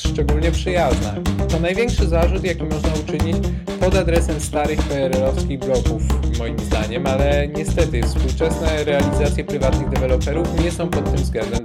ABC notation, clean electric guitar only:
X:1
M:4/4
L:1/16
Q:"Swing 16ths" 1/4=124
K:Cm
V:1 name="Clean electric guitar" clef=bass
E,2 D, E,2 D,2 E,2 F,2 G, F,2 G,2 | E,2 D, E,2 D,2 E,2 F,2 G, F,2 G,2 | E,2 D, E,2 D,2 E,2 F,2 G, F,2 G,2 | E,2 D, E,2 D,2 E,2 F,2 G, F,2 G,2 |
E,2 D, E,2 D,2 E,2 F,2 G, F,2 G,2 | E,2 D, E,2 D,2 E,2 F,2 G, F,2 G,2 |]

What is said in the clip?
szczególnie przyjazna. To największy zarzut, jaki można uczynić pod adresem starych PRL-owskich bloków, moim zdaniem, ale niestety współczesne realizacje prywatnych deweloperów nie są pod tym względem